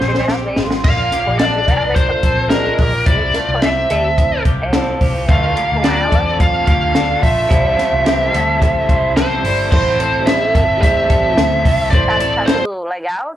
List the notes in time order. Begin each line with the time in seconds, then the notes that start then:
Already playing: C5
0.01 A#1 C4 G#4, snare
0.15 snare
0.28 C4 G4, snare
0.56 G#1 G#3 F4, snare
0.71 snare
0.84 A#1 A#3 F4 A#4 D5 F5, kick, crash
1.12 A#3 G4, snare, closed hi-hat
1.27 A#1
1.39 D4 F4 A4 A#4 D5, snare, closed hi-hat
1.68 C2 D4 A#4, kick, closed hi-hat
1.95 F4 A#4 C5 D5, kick, closed hi-hat
2.23 A#1 C4 A4, kick, closed hi-hat
2.50 D4 F4 A#4 D5, snare, closed hi-hat
2.79 A#1 A#3 G4, kick, open hi-hat
3.05 C2 G3 E4 C5 D5, kick, closed hi-hat
3.34 A3 F4, snare, closed hi-hat
3.49 C2
3.61 C4 E4 G4 C5 D5 E5, snare, closed hi-hat
3.90 D2 C4 A4, closed hi-hat
4.17 E4 C5 D5, kick, closed hi-hat
4.45 C2 A#3 G4, kick, closed hi-hat
4.73 C4 E4 A4 C5 D5, snare, closed hi-hat
5.01 C2 A#3 G4, kick, open hi-hat
5.28 D2 D3 A3 D4 F4 A4 D5 F5, kick, closed hi-hat
5.57 A#3 G4, closed hi-hat
5.72 D2
5.83 D3 A3 D4 F4 A4 D5, snare, closed hi-hat
6.12 E2 C4 D4 F4 A4, kick, closed hi-hat
6.39 A3 D4 F4 A4 D5 F5, kick, closed hi-hat
6.67 D2 A#3 G4 F5, kick, closed hi-hat
6.94 D3 A3 D4 F4 A4 D5, snare, closed hi-hat
7.22 A#1 A3 D4 F4 A4 E5, kick, open hi-hat
7.49 C2 C3 E3 G3 C4 E4 G4 A4 C5, kick, closed hi-hat
7.78 A3 F4, snare, closed hi-hat
7.93 C2
8.05 C3 E3 G3 C4 E4 G4 A4 C5, snare, closed hi-hat
8.32 D2 G3 C4 E4 A4, closed hi-hat
8.60 G3 C4 E4 G4 A4 C5, kick, closed hi-hat
8.89 C2 E4 C5, kick, closed hi-hat
9.16 C3 E3 G3 C4 E4 G4 A4 C5, snare, closed hi-hat
9.44 G1 G3 C4 E4 A4, open hi-hat
9.71 A1 A2 E3 A3 C4 E4 A4 C5, kick, crash
9.99 C4 E4 A4 C5, closed hi-hat
10.26 A3 C4 E4 A4 C5 E5, snare, closed hi-hat
10.55 G1 C4 A4, kick, closed hi-hat
10.81 A2 E3 A3 C4 E4 G4 A4 C5 E5, kick, closed hi-hat
11.10 A1 C4 A4, kick, closed hi-hat
11.37 D2 A3 C4 E4 A4 C5, snare, closed hi-hat
11.64 C2 A3 C4 E4 A4, kick, open hi-hat
11.91 A1 A2 E3 A3 C4 E4 A4 C5 D5, kick, closed hi-hat
11.95 C5
12.20 A3 C4 E4 A4 C5, closed hi-hat
12.46 A3 C4 E4 A4 C5, snare, closed hi-hat
12.50 A4